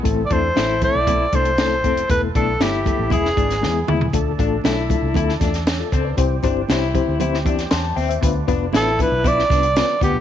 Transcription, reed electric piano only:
\new Staff \with { instrumentName = "Reed electric piano" } { \time 4/4 \key a \minor \tempo 4 = 117 << { r1 | r1 | r2. r16 <f' a'>16 <a' c''>16 <b' d''>16~ | <b' d''>16 r2 r8. <a'' c'''>16 a''16 <e'' g''>16 <c'' e''>16~ |
<c'' e''>16 r2. r8. | } \\ { <a c' e' a'>8 <a c' e' a'>8 <a c' e' a'>8 <a c' e' a'>8 <a c' e' a'>8 <a c' e' a'>8 <a c' e' a'>8 <a c' e' a'>8 | <a b e' a'>8 <a b e' a'>8 <a b e' a'>8 <a b e' a'>8 <gis b e' gis'>8 <gis b e' gis'>8 <gis b e' gis'>8 <gis b e' gis'>8 | <a d' f' a'>8 <a d' f' a'>8 <a d' f' a'>8 <a d' f' a'>8 <a d' f' a'>8 <a d' f' a'>8 r4 | <c' e' g' c''>8 <c' e' g' c''>8 <c' e' g' c''>8 <c' e' g' c''>8 <c' e' g' c''>8 <c' e' g' d''>8 r4 |
<b d' f' b'>8 <b d' f' b'>8 <b d' f' b'>8 <b d' f' b'>8 <b d' f' b'>8 <b d' f' b'>8 <b d' f' b'>8 <b d' f' g'>8 | } >> }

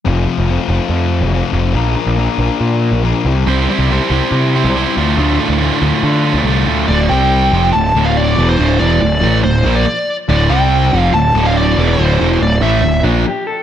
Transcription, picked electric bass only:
\new Staff \with { instrumentName = "Picked electric bass" } { \clef bass \time 4/4 \key d \minor \tempo 4 = 141 f,,8 r16 f,,8 r16 f,,16 r16 f,8. f,,8 r16 f,,8 | bes,,8 r16 bes,,8 r16 bes,,16 r16 bes,8. bes,,8 r16 c,8 | c,8 r16 c,8 r16 c,16 r16 c8. c,8 r16 d,8 | d,8 r16 d,8 r16 d,16 r16 d8. d,16 c,8 d,8 |
d,,8 c,4 f,,8 d,,8 d,,4 e,,8 | d,,8 e,,8 d,,8 a,,8 d,,8 bes,,8 r4 | d,,8 c,4 f,,8 d,,8 d,,4 e,,8 | d,,8 e,,8 d,,8 a,,8 d,,8 bes,,8 r4 | }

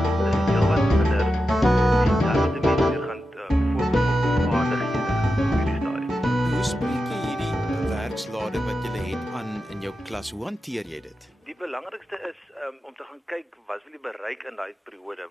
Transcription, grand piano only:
\new Staff \with { instrumentName = "Grand piano" } { \time 4/4 \key e \dorian \tempo 4 = 208 <e e' e''>8 <g g' b'>4 <e e' g'>4 <cis cis' cis''>8 <e e' g'>4 | <fis fis' fis''>4 <a a' cis''>8 <fis fis' fis''>4 <a a' b'>4 <e e' e''>8 | <d' e' g'>8 r8 <d' e' g'>8 <d' e' g'>8 r2 | <cis cis' cis''>4 <fis fis' a'>8 <b, b b'>4 <d d' fis'>4 <b, b b'>8~ |
<b, b b'>8 <d d' e'>4 <e e' g'>4 <cis cis' cis''>8 <e e' g'>4 | <cis cis' cis''>4 <fis fis' a'>8 <b, b b'>4 <d d' fis'>4 <b, b b'>8~ | <b, b b'>8 <d d' e'>4 <e e' g'>4 <cis cis' cis''>8 <e e' g'>4 | <cis cis' cis''>4 <fis fis' a'>8 <b, b b'>4 <d d' fis'>4 <b, b b'>8~ |
<b, b b'>8 <d d' e'>4 <e e' g'>4 <cis cis' cis''>8 <e e' g'>4 | <cis cis' cis''>4 <fis fis' a'>8 <b, b b'>4 <d d' fis'>4 <b, b b'>8~ | <b, b b'>8 <d d' e'>4 <e e' g'>4 <cis cis' cis''>8 <e e' g'>4 | }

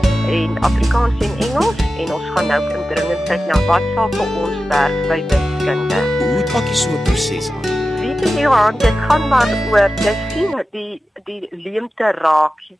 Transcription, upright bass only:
\new Staff \with { instrumentName = "Upright bass" } { \clef bass \time 3/4 \key d \major \tempo 4 = 102 a,,4 b,,4 cis,4 | d,2. | g,,2. | d,2. |
a,,2. | a,,2. | }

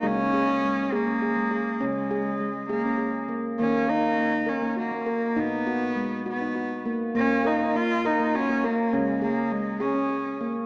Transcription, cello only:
\new Staff \with { instrumentName = "Cello" } { \time 6/8 \key ees \minor \tempo 4. = 68 des'4. bes4. | aes4. bes4 r8 | des'8 ees'4 des'8 bes4 | b4. b4 r8 |
des'8 ees'8 f'8 ees'8 des'8 bes8 | aes8 bes8 aes8 des'4 r8 | }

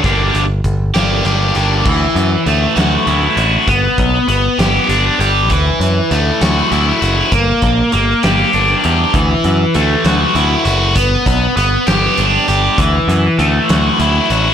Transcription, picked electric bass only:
\new Staff \with { instrumentName = "Picked electric bass" } { \clef bass \time 6/8 \key d \major \tempo 4. = 66 g,,8 g,,8 g,,8 g,,8 g,,8 g,,8 | d,8 fis,8 d,8 d,8 d,8 a,,8 | g,,8 b,,8 g,,8 g,,8 g,,8 g,,8 | d,8 fis,8 d,8 d,8 d,8 fis,,8 |
g,,8 bes,,8 g,,8 g,,8 g,,8 e,8 | d,8 fis,8 d,8 d,8 d,8 fis,,8 | g,,8 b,,8 g,,8 g,,8 g,,8 g,,8 | d,8 fis,8 d,8 d,8 d,8 a,,8 | }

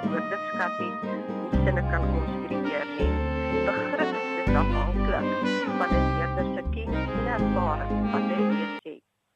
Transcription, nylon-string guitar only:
\new Staff \with { instrumentName = "Nylon-string guitar" } { \time 3/4 \key ees \major \tempo 4 = 123 <ees g bes ees' bes'>8 r8 <g bes ees' bes'>8 <g bes ees' bes'>8 <g bes ees' bes'>8 <g bes ees' bes'>8 | \key c \minor <c ees g c' d' g'>8 r8 <g c' d' g'>8 <g c' d' g'>8 <g c' d' g'>8 r8 | <d fis c' d' a'>8 r8 <fis c' d' a'>8 <fis c' d' a'>8 <fis c' d' a'>8 r8 | <g, d g b d' g'>8 r8 <g b d' g'>8 <g b d' g'>8 <g b d' g'>8 <g b d' g'>8 |
<c g c' ees' g'>8 r8 <g c' ees' g'>8 r8 <g c' ees' g'>8 <g c' ees' g'>8 | <aes, ees aes c' ees' aes'>8 r8 <aes c' ees' aes'>8 <aes c' ees' aes'>8 <aes c' ees' aes'>8 r8 | }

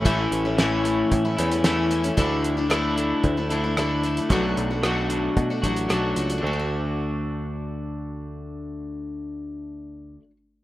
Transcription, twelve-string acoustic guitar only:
\new Staff \with { instrumentName = "Twelve-string acoustic guitar" } { \time 4/4 \key d \major \tempo 4 = 113 <a, e a cis' e'>8. <a cis' e'>16 <a, e a cis' e'>4~ <a, e a cis' e'>16 <a cis' e'>16 <e a cis' e'>16 <a cis' e'>16 <a, e a cis' e'>8 <e a cis' e'>16 <a cis' e'>16 | <d a d' e'>8. <a d' e'>16 <d a d' e'>4~ <d a d' e'>16 <a d' e'>16 <d a d' e'>16 <a d' e'>16 <d a d' e'>8 <d a d' e'>16 <a d' e'>16 | <b, fis a d' fis'>8. <a d' fis'>16 <b, fis a d' fis'>4~ <b, fis a d' fis'>16 <a d' fis'>16 <fis a d' fis'>8 <b, fis a d' fis'>8 <fis a d' fis'>16 <a d' fis'>16 | <d a d' fis'>1~ |
<d a d' fis'>1 | }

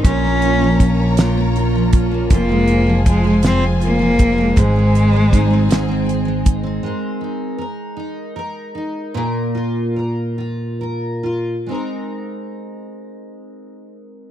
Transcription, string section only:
\new Staff \with { instrumentName = "String section" } { \time 6/8 \key aes \major \tempo 4. = 53 << { <bes' des'' bes''>2. | <aes' c'' aes''>2. | <aes' c'' aes''>2. | r2. |
r2. | r2. | } \\ { f'2.~ | f'2. | ees'2. | r2. |
r2. | r2. | } >> }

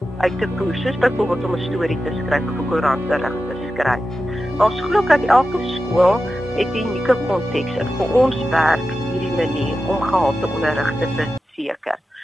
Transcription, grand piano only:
\new Staff \with { instrumentName = "Grand piano" } { \time 4/4 \key b \minor \tempo 4 = 65 b,,16 fis,16 b16 d'16 fis'16 b'16 fis'16 d'16 b,,16 fis,16 b16 d'16 fis'16 b'16 fis'16 d'16 | \tuplet 3/2 { b,,8 fis,8 d'8 fis'8 d'8 b8 b,,8 fis,8 d'8 fis'8 d'8 b8 } | \tuplet 3/2 { b,,8 a,8 cis'8 a'8 cis'8 a,8 b,,8 cis'8 a,8 a'8 cis'8 a,8 } | }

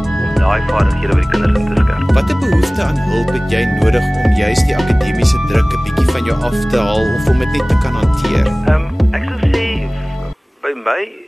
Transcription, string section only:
\new Staff \with { instrumentName = "String section" } { \time 4/4 \key fis \minor \tempo 4 = 139 << { e''1 | e''1~ | e''1~ | e''1~ |
e''1 | e''1 | } \\ { <e d' gis'>1 | <fis cis' a'>1~ | <fis cis' a'>1 | <e d' gis'>1~ |
<e d' gis'>1 | <fis cis' a'>1 | } >> }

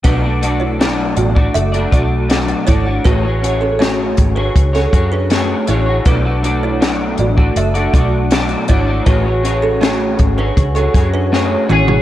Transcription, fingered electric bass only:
\new Staff \with { instrumentName = "Fingered electric bass" } { \clef bass \time 4/4 \key b \dorian \tempo 4 = 80 b,,4. a,,8 fis,,8 b,,4 gis,,8 | a,,4. gis,,8 cis,8 fis,4 a,,8 | b,,4. a,,8 fis,,8 b,,4 gis,,8 | a,,4. gis,,8 cis,8 fis,4 a,,8 | }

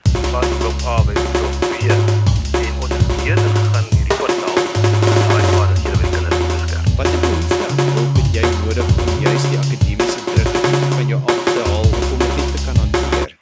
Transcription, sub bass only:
\new Staff \with { instrumentName = "Sub bass" } { \clef bass \time 4/4 \key cis \minor \tempo 4 = 163 cis,1~ | cis,16 r8 gis,4. cis,4.~ cis,16~ | cis,8. gis,4. r4. r16 | r8. gis,4.~ gis,16 fis,4 cis,8 |
e,1~ | e,16 r8 cis4. e,4.~ e,16~ | e,8. cis4. r4. r16 | r8. cis4. r4 r16 e,8 |
cis,1 | }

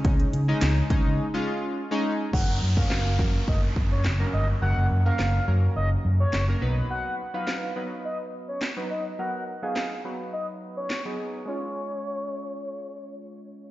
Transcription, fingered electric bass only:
\new Staff \with { instrumentName = "Fingered electric bass" } { \clef bass \time 4/4 \key ges \lydian \tempo 4 = 105 des,8 des8 des,8 des16 des16 r2 | ges,,16 ges,,16 ges,8 ges,,8 ges,8 ges,,8 ges,8 ges,,8 g,,8 | ges,,16 ges,,16 ges,8 ges,,8 ges,8 ges,,8 ges,8 ges,,8 ces,8 | r1 |
r1 | r1 | }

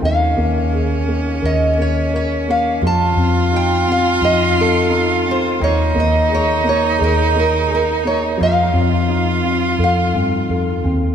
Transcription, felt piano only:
\new Staff \with { instrumentName = "Felt piano" } { \time 4/4 \key ees \dorian \tempo 4 = 86 ees8 bes8 aes'8 bes8 bes'8 bes8 bes'8 bes8 | f8 c'8 ees'8 c'8 ees'8 c'8 ees'8 c'8 | ees8 bes8 aes'8 bes8 aes'8 bes8 aes'8 bes8 | f8 c'8 ees'8 c'8 a'8 c'8 a'8 c'8 | }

